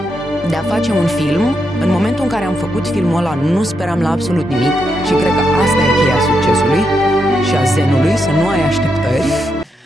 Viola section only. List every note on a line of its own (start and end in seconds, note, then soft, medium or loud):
0.09 0.34 D3 medium
0.09 4.48 D4 medium
0.37 0.64 F3 medium
0.63 0.90 A#3 medium
0.90 1.18 F3 medium
1.18 1.46 D3 medium
1.45 1.73 F3 medium
1.73 2.02 A#3 medium
2.01 2.29 F3 medium
2.29 2.55 D3 medium
2.57 2.85 F3 medium
2.86 3.13 A#3 medium
3.12 3.40 F3 medium
3.41 3.68 D3 medium
3.67 3.95 F3 medium
3.96 4.24 A#3 medium
4.24 4.52 F3 medium
4.51 4.78 D3 medium
4.51 9.15 D4 medium
4.82 5.09 F#3 medium
5.07 5.35 A3 medium
5.34 5.62 C4 medium
5.62 5.90 A3 medium
5.89 6.17 F#3 medium
6.16 6.45 D3 medium
6.44 6.73 F#3 medium
6.72 6.99 D3 medium
7.00 7.30 G3 medium
7.30 7.60 B3 medium
7.58 7.89 G3 medium
7.89 8.21 D3 medium
8.20 8.52 G3 medium
8.53 8.86 B3 medium
8.84 9.19 G3 medium
9.18 9.51 D3 medium
9.18 9.63 D4 medium
9.54 9.63 F#3 medium